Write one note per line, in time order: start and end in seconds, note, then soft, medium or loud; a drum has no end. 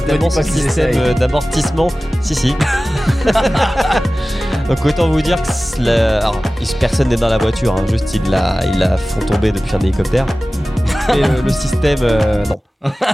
0.00 6.89 D#3 medium
0.00 6.89 C#4 medium
0.00 6.89 F#4 medium
0.00 6.89 G#4 medium
0.00 6.89 A#4 medium
0.00 0.59 C#5 loud
0.09 0.19 D#1 loud
0.09 0.13 G#4 medium
0.09 closed hi-hat medium
0.09 cabasa soft
0.21 0.32 C#4 medium
0.21 kick loud
0.21 cross-stick medium
0.21 closed hi-hat medium
0.21 cabasa soft
0.33 0.43 D#1 medium
0.33 0.37 F#4 medium
0.33 closed hi-hat soft
0.33 cabasa soft
0.45 0.55 D#1 loud
0.45 mid tom loud
0.45 open hi-hat loud
0.45 cabasa medium
0.57 0.67 D#1 medium
0.57 closed hi-hat medium
0.57 cabasa soft
0.68 0.76 G#4 medium
0.68 2.03 F5 loud
0.68 kick loud
0.68 cross-stick medium
0.68 clap loud
0.68 closed hi-hat medium
0.68 cabasa medium
0.81 0.91 D#1 medium
0.81 closed hi-hat soft
0.81 cabasa soft
0.93 1.03 C#2 loud
0.93 1.00 A#4 loud
0.93 open hi-hat loud
0.93 cabasa loud
1.05 1.15 D#1 medium
1.05 1.12 F#4 medium
1.05 cross-stick medium
1.05 closed hi-hat medium
1.05 mid tom loud
1.05 cabasa soft
1.17 kick loud
1.17 closed hi-hat medium
1.17 cabasa medium
1.29 1.39 D#1 medium
1.29 1.36 F#4 medium
1.29 closed hi-hat soft
1.41 1.51 D#1 loud
1.41 open hi-hat loud
1.41 cabasa medium
1.53 1.63 D#1 loud
1.53 1.57 G#4 medium
1.53 cross-stick medium
1.53 closed hi-hat medium
1.53 cabasa soft
1.65 1.76 C#4 medium
1.65 kick loud
1.65 clap loud
1.65 closed hi-hat medium
1.65 mid tom loud
1.65 cabasa medium
1.77 1.87 D#1 medium
1.77 1.81 F#4 medium
1.77 closed hi-hat soft
1.77 cabasa soft
1.89 1.99 D#1 loud
1.89 cross-stick medium
1.89 open hi-hat loud
1.89 cabasa medium
2.01 2.11 D#1 loud
2.01 closed hi-hat medium
2.01 cabasa soft
2.13 2.20 G#4 medium
2.13 kick loud
2.13 closed hi-hat medium
2.13 cabasa medium
2.25 2.35 D#1 medium
2.25 mid tom loud
2.25 open hi-hat medium
2.25 cabasa soft
2.37 2.47 D#1 loud
2.37 2.44 A#4 loud
2.37 cross-stick medium
2.37 open hi-hat loud
2.37 cabasa loud
2.49 2.59 D#1 medium
2.49 2.56 F#4 medium
2.49 closed hi-hat medium
2.49 cabasa soft
2.61 kick loud
2.61 clap loud
2.61 closed hi-hat medium
2.61 cabasa soft
2.73 2.83 D#1 medium
2.73 2.80 F#4 medium
2.73 cross-stick medium
2.73 closed hi-hat soft
2.73 cabasa soft
2.85 2.95 C#2 loud
2.85 mid tom loud
2.85 open hi-hat loud
2.85 cabasa medium
2.97 3.07 D#1 medium
2.97 3.01 G#4 medium
2.97 closed hi-hat medium
2.97 cabasa soft
3.08 3.20 C#4 medium
3.08 4.54 C#5 loud
3.08 kick loud
3.08 closed hi-hat medium
3.08 cabasa medium
3.21 3.31 D#1 medium
3.21 3.25 F#4 medium
3.21 cross-stick medium
3.21 closed hi-hat soft
3.33 3.43 D#1 loud
3.33 open hi-hat loud
3.33 cabasa medium
3.45 3.55 D#1 medium
3.45 closed hi-hat medium
3.45 mid tom loud
3.45 cabasa soft
3.57 3.64 G#4 medium
3.57 kick loud
3.57 cross-stick medium
3.57 clap loud
3.57 closed hi-hat medium
3.57 cabasa soft
3.69 3.79 D#1 medium
3.69 open hi-hat medium
3.69 cabasa soft
3.81 3.91 D#1 loud
3.81 3.88 A#4 loud
3.81 open hi-hat loud
3.81 cabasa medium
3.93 4.03 D#1 loud
3.93 4.00 F#4 medium
3.93 closed hi-hat medium
3.93 cabasa soft
4.05 kick loud
4.05 cross-stick medium
4.05 closed hi-hat medium
4.05 mid tom loud
4.05 cabasa medium
4.17 4.27 D#1 medium
4.17 4.24 F#4 medium
4.17 closed hi-hat soft
4.17 cabasa soft
4.29 4.39 D#1 loud
4.29 open hi-hat loud
4.29 cabasa medium
4.41 4.51 D#1 loud
4.41 4.45 G#4 medium
4.41 cross-stick medium
4.41 closed hi-hat medium
4.41 cabasa soft
4.53 4.64 C#4 medium
4.53 5.87 F5 loud
4.53 kick loud
4.53 clap loud
4.53 closed hi-hat medium
4.53 cabasa soft
4.65 4.75 D#1 medium
4.65 4.69 F#4 medium
4.65 closed hi-hat soft
4.65 mid tom loud
4.65 cabasa soft
4.77 4.87 C#2 loud
4.77 open hi-hat loud
4.77 cabasa medium
4.89 4.99 D#1 medium
4.89 cross-stick medium
4.89 closed hi-hat medium
4.89 cabasa soft
5.00 5.08 G#4 medium
5.00 kick loud
5.00 closed hi-hat medium
5.00 cabasa medium
5.13 5.23 D#1 medium
5.13 closed hi-hat soft
5.13 cabasa soft
5.25 5.35 D#1 loud
5.25 5.32 A#4 loud
5.25 cross-stick medium
5.25 mid tom loud
5.25 open hi-hat loud
5.25 cabasa medium
5.36 5.47 D#1 medium
5.36 5.44 F#4 medium
5.36 closed hi-hat medium
5.36 cabasa soft
5.49 kick loud
5.49 clap loud
5.49 closed hi-hat medium
5.49 cabasa medium
5.61 5.71 D#1 medium
5.61 5.68 F#4 medium
5.61 closed hi-hat soft
5.61 cabasa soft
5.72 5.83 D#1 loud
5.72 cross-stick medium
5.72 open hi-hat loud
5.72 cabasa loud
5.85 5.95 D#1 loud
5.85 5.89 G#4 medium
5.85 closed hi-hat medium
5.85 mid tom loud
5.85 cabasa soft
5.97 6.08 C#4 medium
5.97 kick loud
5.97 closed hi-hat medium
5.97 reverse cymbal medium
5.97 cabasa soft
6.09 6.19 D#1 medium
6.09 6.13 F#4 medium
6.09 cross-stick medium
6.09 open hi-hat medium
6.09 cabasa soft
6.21 6.31 D#1 loud
6.21 6.28 F#4 medium
6.21 open hi-hat loud
6.21 cabasa medium
6.33 6.43 D#1 medium
6.33 6.40 F#4 medium
6.33 closed hi-hat medium
6.33 cabasa soft
6.45 6.52 A#4 medium
6.45 kick loud
6.45 clap loud
6.45 closed hi-hat medium
6.45 mid tom medium
6.45 cabasa medium
6.57 6.67 D#2 medium
6.57 cross-stick medium
6.57 closed hi-hat soft
6.57 cabasa soft
6.68 6.79 D#1 loud
6.68 6.76 A#4 medium
6.68 open hi-hat loud
6.68 cabasa medium
6.80 6.91 D#1 medium
6.80 6.88 C#5 medium
6.80 closed hi-hat medium
6.80 cabasa soft
6.93 12.54 D#3 medium
6.93 12.54 A#3 medium
6.93 7.04 C#4 medium
6.93 12.54 C#4 medium
6.93 12.54 F4 medium
6.93 12.54 F#4 medium
6.93 8.28 C#5 loud
6.93 kick loud
6.93 closed hi-hat medium
6.93 mid tom medium
6.93 cabasa medium
7.05 7.15 D#1 medium
7.05 7.09 D#4 medium
7.05 cross-stick soft
7.05 closed hi-hat soft
7.17 7.27 D#1 loud
7.17 open hi-hat loud
7.17 cabasa loud
7.29 7.39 D#1 loud
7.29 closed hi-hat medium
7.29 cabasa soft
7.41 7.48 F#4 medium
7.41 kick loud
7.41 clap loud
7.41 closed hi-hat medium
7.41 cabasa medium
7.53 7.63 D#1 medium
7.53 7.60 A#4 loud
7.53 cross-stick medium
7.53 mid tom medium
7.53 open hi-hat medium
7.53 cabasa soft
7.65 7.75 D#1 loud
7.65 open hi-hat loud
7.65 cabasa loud
7.77 7.87 D#1 medium
7.77 7.84 D#4 medium
7.77 closed hi-hat medium
7.77 cabasa soft
7.88 kick loud
7.88 cross-stick medium
7.88 closed hi-hat medium
7.88 cabasa medium
8.01 8.11 D#1 medium
8.01 8.08 D#4 medium
8.01 closed hi-hat soft
8.01 cabasa soft
8.13 8.23 D#1 loud
8.13 mid tom loud
8.13 open hi-hat loud
8.13 cabasa medium
8.25 8.35 D#1 medium
8.25 8.29 F#4 medium
8.25 closed hi-hat medium
8.25 cabasa soft
8.37 8.48 C#4 medium
8.37 9.71 F5 loud
8.37 kick loud
8.37 cross-stick medium
8.37 clap loud
8.37 closed hi-hat medium
8.37 cabasa soft
8.49 8.59 D#1 medium
8.49 8.53 D#4 medium
8.49 closed hi-hat soft
8.49 cabasa soft
8.61 8.71 C#2 loud
8.61 open hi-hat loud
8.61 cabasa medium
8.73 8.83 D#1 medium
8.73 cross-stick medium
8.73 closed hi-hat medium
8.73 mid tom loud
8.73 cabasa soft
8.84 8.92 F#4 medium
8.84 kick loud
8.84 closed hi-hat medium
8.84 cabasa medium
8.97 9.07 D#1 medium
8.97 9.04 A#4 loud
8.97 closed hi-hat soft
9.09 9.19 D#1 loud
9.09 open hi-hat loud
9.09 cabasa loud
9.21 9.31 D#1 medium
9.21 9.28 D#4 medium
9.21 cross-stick medium
9.21 closed hi-hat medium
9.21 cabasa soft
9.32 kick loud
9.32 clap loud
9.32 closed hi-hat medium
9.32 mid tom medium
9.32 cabasa medium
9.44 9.55 D#1 medium
9.44 9.52 D#4 medium
9.44 closed hi-hat soft
9.44 cabasa soft
9.57 9.67 D#1 loud
9.57 cross-stick medium
9.57 open hi-hat loud
9.57 cabasa loud
9.69 9.79 D#1 loud
9.69 9.73 F#4 medium
9.69 closed hi-hat medium
9.69 cabasa soft
9.80 9.92 C#4 medium
9.80 kick loud
9.80 closed hi-hat medium
9.80 cabasa medium
9.93 10.03 D#1 medium
9.93 9.97 D#4 medium
9.93 mid tom loud
9.93 open hi-hat medium
9.93 cabasa soft
10.05 10.15 D#1 loud
10.05 cross-stick medium
10.05 open hi-hat loud
10.05 cabasa loud
10.17 10.27 D#1 loud
10.17 closed hi-hat medium
10.17 cabasa soft
10.29 10.36 F#4 medium
10.29 kick loud
10.29 clap loud
10.29 closed hi-hat medium
10.29 cabasa medium
10.41 10.51 D#1 medium
10.41 10.48 A#4 loud
10.41 cross-stick soft
10.41 closed hi-hat soft
10.41 cabasa soft
10.53 10.63 C#2 loud
10.53 mid tom medium
10.53 open hi-hat loud
10.53 cabasa loud
10.65 10.75 D#1 medium
10.65 10.72 D#4 medium
10.65 closed hi-hat medium
10.65 cabasa soft
10.77 12.12 D#5 loud
10.77 kick loud
10.77 closed hi-hat medium
10.77 cabasa medium
10.89 10.99 D#1 medium
10.89 10.96 D#4 medium
10.89 cross-stick medium
10.89 closed hi-hat soft
11.01 11.11 D#1 loud
11.01 open hi-hat loud
11.01 cabasa medium
11.13 11.23 D#1 loud
11.13 11.17 F#4 medium
11.13 closed hi-hat medium
11.13 mid tom medium
11.13 cabasa soft
11.25 11.36 C#4 medium
11.25 kick loud
11.25 cross-stick medium
11.25 clap loud
11.25 closed hi-hat medium
11.25 cabasa medium
11.37 11.47 D#1 medium
11.37 11.41 D#4 medium
11.37 open hi-hat medium
11.37 cabasa soft
11.49 11.59 D#1 loud
11.49 open hi-hat loud
11.49 cabasa medium
11.61 11.71 D#1 loud
11.61 closed hi-hat medium
11.61 cabasa soft
11.73 11.80 F#4 medium
11.73 kick loud
11.73 cross-stick medium
11.73 closed hi-hat medium
11.73 mid tom medium
11.73 cabasa medium
11.85 11.95 D#1 medium
11.85 11.92 A#4 loud
11.85 closed hi-hat soft
11.85 cabasa soft
11.97 12.07 D#1 loud
11.97 open hi-hat loud
11.97 cabasa loud
12.09 12.19 D#1 loud
12.09 12.16 D#4 medium
12.09 cross-stick medium
12.09 closed hi-hat medium
12.09 cabasa soft
12.20 12.54 F5 loud
12.20 kick loud
12.20 clap loud
12.20 closed hi-hat medium
12.20 cabasa medium
12.33 12.43 D#1 medium
12.33 12.40 D#4 medium
12.33 closed hi-hat soft
12.33 mid tom medium
12.33 cabasa soft
12.45 12.54 C#2 loud
12.45 open hi-hat loud
12.45 cabasa loud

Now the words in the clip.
tellement son système d'amortissement. Si si. Donc autant vous dire que la- alors, personne n'est dans la voiture, hein, juste ils la, ils la font tomber depuis un hélicoptère. Et le, le système, euh, non, il